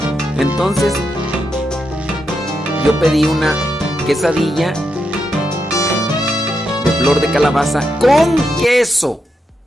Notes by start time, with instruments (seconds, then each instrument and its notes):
Already playing: picked electric bass D2
0.00 grand piano D3 D4 D5, trumpet section G4 A#4, high conga, short guiro, maracas
0.19 trumpet section D4 G#4, high timbale, long guiro, claves, maracas
0.38 grand piano F3 F4 C5, trumpet section A4 C5, high conga, high timbale, maracas
0.58 high conga, low timbale, short guiro, maracas
0.75 picked electric bass C#2, grand piano C#3 C#4 C#5, trumpet section G#4 B4, high conga, short guiro, maracas
0.95 grand piano F3 F4 G#4, high conga, low conga, high timbale, long guiro, claves, maracas
1.14 picked electric bass C#2, grand piano F3 G#3 F4, trumpet section D#4 G4, high conga, maracas
1.33 picked electric bass C2, high conga, high timbale, low timbale, short guiro, claves, maracas
1.52 grand piano C3 C4 C5, short guiro, maracas
1.71 grand piano C3 C4 C5, high conga, long guiro, maracas
1.90 grand piano D#3 D#4 G4, high conga, maracas
2.09 trumpet section G4 A#4, high conga, high timbale, low timbale, short guiro, claves, maracas
2.27 picked electric bass G2, grand piano C3 C4 C5, trumpet section A4 C5, high conga, high timbale, short guiro, maracas
2.47 grand piano D#3 D#4 G4, high conga, long guiro, maracas
2.65 grand piano D#3 D#4 G4, trumpet section A#4 D5, high conga, high timbale, claves, maracas
2.85 picked electric bass D2, high conga, high timbale, low timbale, short guiro, maracas
3.03 grand piano D3 D4 D5, trumpet section C5 D#5, short guiro, maracas
3.23 trumpet section A4 C5, high conga, high timbale, long guiro, claves, maracas
3.42 grand piano F#3 F#4 C5, trumpet section A#4 D5, high conga, high timbale, maracas
3.61 high conga, low timbale, short guiro, maracas
3.80 picked electric bass F#2, grand piano D3 D4 D5, trumpet section A#4 D5, high conga, short guiro, maracas
3.99 grand piano F#3 F#4 A4, trumpet section A4 C5, high conga, low conga, high timbale, long guiro, claves, maracas
4.19 grand piano F#3 F#4 A4, trumpet section F#4 A4, high conga, maracas
4.37 picked electric bass G2, high conga, high timbale, low timbale, short guiro, claves, maracas
4.56 grand piano D3 D4 D5, high conga, short guiro, maracas
4.75 grand piano D3 D4 D5, high conga, long guiro, maracas
4.94 grand piano F3 F4 G4, high conga, maracas
5.13 trumpet section G4 A#4, high conga, high timbale, low timbale, short guiro, claves, maracas
5.32 picked electric bass G2, grand piano D3 D4 D5, trumpet section A4 C5, high conga, high timbale, short guiro, maracas
5.51 grand piano F3 F4 G4, high conga, long guiro, maracas
5.70 grand piano F3 F4 G4, trumpet section A#4 D5, high conga, high timbale, claves
5.89 picked electric bass A2, high conga, high timbale, low timbale, short guiro, maracas
6.08 grand piano C#3 C#4 C#5, trumpet section C#5 E5, short guiro, maracas
6.27 high conga, high timbale, long guiro, claves, maracas
6.47 grand piano E3 E4 G4, high conga, high timbale, maracas
6.66 trumpet section A4 C#5, high conga, low timbale, short guiro, maracas
6.84 picked electric bass E2, grand piano C#3 C#4 C#5, trumpet section C#5 E5, high conga, short guiro, maracas
7.04 grand piano E3 E4 G4, high conga, low conga, high timbale, long guiro, claves, maracas
7.23 picked electric bass E2, grand piano E3 E4 G4, high conga, maracas
7.42 picked electric bass D2, high conga, high timbale, low timbale, short guiro, claves, maracas
7.61 grand piano D3 D4 D5, short guiro, maracas
7.80 grand piano D3 D4 D5, trumpet section F4 A4, high conga, long guiro, maracas
7.99 grand piano F3 F4 A4, trumpet section F4 A4, high conga, maracas
8.18 high conga, high timbale, low timbale, short guiro, claves, maracas
8.37 picked electric bass A1, grand piano D3 D4 D5, trumpet section A4 C5, high conga, high timbale, short guiro, maracas
8.56 grand piano F3 F4 A4, high conga, long guiro, maracas